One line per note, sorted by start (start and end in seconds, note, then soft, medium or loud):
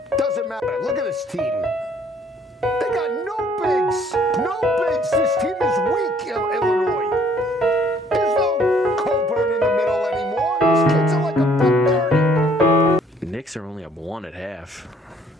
0.12 0.43 C#5 medium
0.62 0.86 B4 medium
0.88 1.19 C#5 medium
1.39 1.62 D#5 medium
1.64 2.60 E5 medium
2.63 2.87 B4 medium
2.63 3.60 F#5 medium
2.89 3.20 A#4 medium
3.39 3.62 G#4 medium
3.64 3.95 F#4 medium
3.64 3.88 G#5 medium
3.88 4.12 A#5 medium
4.13 4.45 A#4 medium
4.13 4.38 G#5 medium
4.39 4.63 F#5 medium
4.63 4.94 B4 medium
4.63 4.87 E5 medium
4.88 5.12 D#5 medium
5.12 5.44 C#5 medium
5.12 5.37 E5 medium
5.37 5.62 F#5 medium
5.61 5.86 B4 medium
5.61 6.58 G#5 medium
5.86 6.17 A#4 medium
6.36 6.61 G#4 medium
6.62 6.86 F#4 medium
6.62 6.93 A#5 medium
6.87 7.11 G#4 medium
7.12 7.36 A#4 medium
7.12 7.43 F#5 medium
7.37 7.61 B4 medium
7.61 7.92 A#4 medium
7.61 7.92 E5 medium
8.11 8.42 G#4 medium
8.11 8.35 D#5 medium
8.36 8.60 C#5 medium
8.60 8.85 F#4 medium
8.60 8.91 B4 medium
8.85 9.16 G#4 medium
9.11 9.42 C#5 medium
9.36 9.60 A#4 medium
9.62 10.58 B4 medium
9.62 9.85 D#5 medium
9.87 10.10 E5 medium
10.12 10.36 F#5 medium
10.37 10.61 G#5 medium
10.61 10.85 E3 medium
10.61 11.58 G#4 medium
10.61 12.57 E5 medium
10.86 11.17 D#3 medium
11.36 11.60 C#3 medium
11.60 11.92 B2 medium
11.60 11.85 B4 medium
11.86 12.10 C#5 medium
12.11 12.42 D#3 medium
12.11 12.35 B4 medium
12.36 12.60 A4 medium
12.60 12.91 E3 medium
12.60 12.85 G#4 medium
12.60 12.99 C#5 medium
12.86 12.99 F#4 medium